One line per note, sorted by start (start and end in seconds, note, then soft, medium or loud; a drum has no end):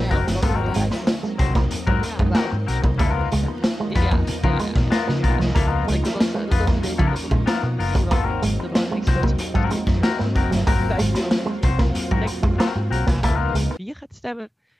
0.00 2.95 F#3 medium
0.00 13.19 A#3 medium
0.00 2.95 C4 medium
0.00 10.63 D#4 medium
0.10 0.24 F#1 medium
0.10 0.27 C4 medium
0.10 0.26 F#4 medium
0.10 0.26 A#4 medium
0.10 muted clean electric guitar stroke soft
0.10 kick medium
0.10 closed hi-hat medium
0.27 0.40 G1 medium
0.27 0.39 F#3 medium
0.27 muted clean electric guitar stroke soft
0.27 snare soft
0.27 closed hi-hat medium
0.42 0.69 G#1 medium
0.42 0.54 A#3 medium
0.42 0.55 B3 medium
0.42 0.55 F4 medium
0.42 0.56 A4 loud
0.42 kick loud
0.42 closed hi-hat medium
0.55 0.72 C4 medium
0.55 0.72 F#4 medium
0.55 0.73 A#4 loud
0.74 0.89 G#1 medium
0.74 0.87 G#3 medium
0.74 closed hi-hat medium
0.90 muted clean electric guitar stroke soft
0.90 snare soft
1.07 muted clean electric guitar stroke soft
1.07 snare loud
1.07 closed hi-hat medium
1.23 1.35 G#3 medium
1.38 1.65 C2 loud
1.38 1.55 C4 medium
1.38 1.53 F#4 medium
1.38 1.53 C5 medium
1.38 muted clean electric guitar stroke soft
1.38 kick loud
1.38 closed hi-hat medium
1.54 1.67 A#3 medium
1.54 muted clean electric guitar stroke soft
1.54 kick loud
1.54 snare soft
1.71 muted clean electric guitar stroke soft
1.71 muted fingered electric bass stroke soft
1.71 closed hi-hat medium
1.87 2.00 G#2 loud
1.87 1.99 F#3 medium
1.87 2.03 C4 medium
1.87 2.03 F#4 medium
1.87 2.03 A#4 medium
1.87 kick medium
2.03 muted clean electric guitar stroke soft
2.03 closed hi-hat medium
2.19 2.32 F#2 medium
2.19 2.31 G#3 medium
2.19 muted clean electric guitar stroke soft
2.19 kick medium
2.35 2.47 A#3 medium
2.35 2.56 C4 medium
2.35 2.51 F#4 medium
2.35 2.49 A#4 medium
2.35 snare loud
2.35 closed hi-hat medium
2.51 2.65 G#2 medium
2.51 muted clean electric guitar stroke soft
2.67 2.81 B1 medium
2.67 2.83 C4 medium
2.67 2.82 F#4 medium
2.67 2.81 A#4 medium
2.67 closed hi-hat medium
2.82 3.00 C2 medium
2.82 2.95 A#3 medium
2.82 muted clean electric guitar stroke soft
2.82 kick medium
2.98 3.26 C#2 medium
2.98 8.08 F3 medium
2.98 3.11 A#3 medium
2.98 5.53 B3 medium
2.98 3.11 E4 medium
2.98 3.11 A4 medium
2.98 kick loud
2.98 closed hi-hat medium
3.11 3.28 B3 medium
3.11 3.28 F4 medium
3.11 3.28 A#4 medium
3.32 3.45 C#2 medium
3.32 3.43 G#3 medium
3.32 closed hi-hat medium
3.46 muted clean electric guitar stroke soft
3.62 muted clean electric guitar stroke soft
3.62 snare loud
3.62 closed hi-hat medium
3.80 3.91 G#3 medium
3.95 4.22 F2 medium
3.95 4.12 B3 medium
3.95 4.11 F4 medium
3.95 4.11 B4 medium
3.95 muted clean electric guitar stroke soft
3.95 kick loud
3.95 snare soft
3.95 closed hi-hat medium
4.11 4.23 A#3 medium
4.11 muted clean electric guitar stroke soft
4.11 kick medium
4.27 muted clean electric guitar stroke soft
4.27 muted fingered electric bass stroke soft
4.27 closed hi-hat medium
4.44 4.57 C#3 loud
4.44 4.56 F3 medium
4.44 4.57 B3 medium
4.44 4.58 F4 medium
4.44 4.58 A#4 medium
4.44 kick medium
4.58 4.71 G#3 medium
4.58 muted clean electric guitar stroke soft
4.58 closed hi-hat medium
4.75 4.88 B2 medium
4.75 muted clean electric guitar stroke soft
4.75 kick loud
4.75 snare soft
4.91 5.12 B3 medium
4.91 5.07 F4 medium
4.91 5.06 A#4 medium
4.91 snare medium
4.91 closed hi-hat medium
5.07 5.21 C#3 medium
5.07 5.19 A#3 medium
5.07 muted clean electric guitar stroke soft
5.07 snare soft
5.23 5.37 B1 medium
5.23 5.40 B3 medium
5.23 5.39 F4 medium
5.23 5.38 A#4 medium
5.23 muted clean electric guitar stroke soft
5.23 kick medium
5.23 closed hi-hat medium
5.39 5.53 C2 medium
5.39 5.50 F3 medium
5.39 muted clean electric guitar stroke soft
5.39 snare soft
5.55 5.82 C#2 medium
5.55 5.66 A#3 medium
5.55 5.67 A#3 medium
5.55 8.09 C#4 medium
5.55 5.67 E4 medium
5.55 5.68 A4 medium
5.55 kick loud
5.55 closed hi-hat loud
5.67 5.85 B3 medium
5.67 5.85 F4 medium
5.67 5.85 A#4 medium
5.87 6.01 C#2 medium
5.87 5.99 G#3 medium
5.87 closed hi-hat medium
6.04 muted clean electric guitar stroke medium
6.04 snare soft
6.04 closed hi-hat medium
6.20 muted clean electric guitar stroke soft
6.20 snare loud
6.20 closed hi-hat medium
6.35 6.46 G#3 medium
6.51 6.78 F2 loud
6.51 6.68 B3 medium
6.51 6.66 F4 medium
6.51 6.66 B4 medium
6.51 muted clean electric guitar stroke soft
6.51 kick loud
6.51 closed hi-hat medium
6.67 6.78 A#3 medium
6.67 muted clean electric guitar stroke soft
6.67 kick medium
6.67 snare soft
6.82 muted clean electric guitar stroke soft
6.82 muted fingered electric bass stroke soft
6.82 closed hi-hat medium
6.98 7.13 C#3 medium
6.98 7.10 F3 medium
6.98 7.13 B3 medium
6.98 7.13 F4 medium
6.98 7.13 A#4 medium
6.98 kick medium
7.14 muted clean electric guitar stroke soft
7.14 closed hi-hat medium
7.30 7.44 A#2 medium
7.30 7.43 G#3 medium
7.30 muted clean electric guitar stroke soft
7.30 kick medium
7.46 7.59 A#3 medium
7.46 7.68 B3 medium
7.46 7.62 F4 medium
7.46 7.62 A#4 medium
7.46 snare loud
7.46 closed hi-hat medium
7.63 7.76 B2 medium
7.63 muted clean electric guitar stroke soft
7.78 7.95 F#1 medium
7.78 7.95 B3 medium
7.78 7.94 F4 medium
7.78 7.94 A#4 medium
7.78 open hi-hat medium
7.95 8.11 G1 medium
7.95 8.06 A#3 medium
7.95 muted clean electric guitar stroke soft
7.95 kick medium
7.95 closed hi-hat medium
8.10 8.38 G#1 medium
8.10 13.19 F#3 medium
8.10 8.23 A#3 medium
8.10 8.24 B3 medium
8.10 13.19 C4 medium
8.10 8.24 F4 medium
8.10 8.24 A4 medium
8.10 kick loud
8.10 closed hi-hat medium
8.24 8.41 C4 medium
8.24 8.41 F#4 medium
8.24 8.41 A#4 medium
8.42 8.56 G#1 medium
8.42 8.54 G#3 medium
8.42 closed hi-hat medium
8.60 muted clean electric guitar stroke medium
8.75 muted clean electric guitar stroke soft
8.75 snare loud
8.75 closed hi-hat medium
8.91 9.03 G#3 medium
9.06 9.34 C2 loud
9.06 9.24 C4 medium
9.06 9.23 F#4 medium
9.06 9.24 C5 medium
9.06 muted clean electric guitar stroke soft
9.06 kick loud
9.06 snare soft
9.06 closed hi-hat medium
9.23 9.35 A#3 medium
9.23 muted clean electric guitar stroke soft
9.23 kick medium
9.38 muted fingered electric bass stroke soft
9.38 muted clean electric guitar stroke soft
9.38 closed hi-hat medium
9.54 9.69 G#2 loud
9.54 9.66 F#3 medium
9.54 9.70 C4 medium
9.54 9.70 F#4 medium
9.54 9.70 A#4 medium
9.54 kick medium
9.70 9.83 G#3 medium
9.70 closed hi-hat medium
9.87 10.00 F#2 medium
9.87 muted clean electric guitar stroke soft
9.87 kick medium
9.87 snare soft
10.03 10.24 C4 medium
10.03 10.18 F#4 medium
10.03 10.17 A#4 medium
10.03 snare loud
10.03 closed hi-hat medium
10.19 10.33 G#2 medium
10.19 10.31 A#3 medium
10.19 muted clean electric guitar stroke soft
10.19 snare soft
10.35 10.49 F#1 medium
10.35 10.52 C4 medium
10.35 10.51 F#4 medium
10.35 10.50 A#4 medium
10.35 muted clean electric guitar stroke soft
10.35 kick medium
10.35 closed hi-hat medium
10.51 10.65 G1 medium
10.51 10.63 F#3 medium
10.51 muted clean electric guitar stroke soft
10.51 snare soft
10.51 closed hi-hat medium
10.66 10.94 G#1 medium
10.66 10.78 A#3 medium
10.66 10.97 C4 medium
10.66 13.20 F4 loud
10.66 10.97 F#4 medium
10.66 10.97 A#4 medium
10.66 kick loud
10.66 closed hi-hat medium
10.98 11.13 G#1 medium
10.98 11.10 G#3 medium
10.98 closed hi-hat medium
11.15 muted clean electric guitar stroke soft
11.15 snare soft
11.15 closed hi-hat medium
11.31 muted clean electric guitar stroke soft
11.31 snare loud
11.31 closed hi-hat medium
11.46 11.58 G#3 medium
11.63 11.90 C2 medium
11.63 11.80 C4 medium
11.63 11.80 F#4 medium
11.63 11.80 C5 medium
11.63 muted clean electric guitar stroke medium
11.63 kick loud
11.63 closed hi-hat medium
11.79 11.90 A#3 medium
11.79 muted clean electric guitar stroke medium
11.79 kick medium
11.79 snare soft
11.95 muted clean electric guitar stroke soft
11.95 muted fingered electric bass stroke medium
11.95 closed hi-hat medium
12.11 12.25 G#2 loud
12.11 12.23 F#3 medium
12.11 12.26 C4 medium
12.11 12.26 F#4 medium
12.11 12.27 A#4 medium
12.11 kick medium
12.27 muted clean electric guitar stroke soft
12.27 closed hi-hat medium
12.43 12.57 F#2 medium
12.43 12.54 G#3 medium
12.43 muted clean electric guitar stroke soft
12.43 kick medium
12.58 12.71 A#3 medium
12.58 12.80 C4 medium
12.58 12.74 F#4 medium
12.58 12.73 A#4 medium
12.58 snare loud
12.58 closed hi-hat medium
12.74 12.89 G#2 medium
12.74 muted clean electric guitar stroke soft
12.90 13.04 B1 medium
12.90 13.08 C4 medium
12.90 13.07 F#4 medium
12.90 13.06 A#4 medium
12.90 closed hi-hat medium
13.07 13.24 C2 medium
13.07 13.18 A#3 medium
13.07 muted clean electric guitar stroke soft
13.07 kick medium
13.07 snare soft
13.07 closed hi-hat medium
13.22 13.50 C#2 loud
13.22 13.77 F3 medium
13.22 13.77 A#3 medium
13.22 13.35 A#3 medium
13.22 13.77 B3 medium
13.22 13.77 D#4 loud
13.22 13.36 E4 medium
13.22 13.36 A4 medium
13.22 kick loud
13.22 closed hi-hat medium
13.35 13.53 B3 medium
13.35 13.53 F4 medium
13.35 13.53 A#4 medium
13.54 13.68 C#2 medium
13.54 13.67 G#3 medium
13.54 closed hi-hat medium
13.71 muted clean electric guitar stroke soft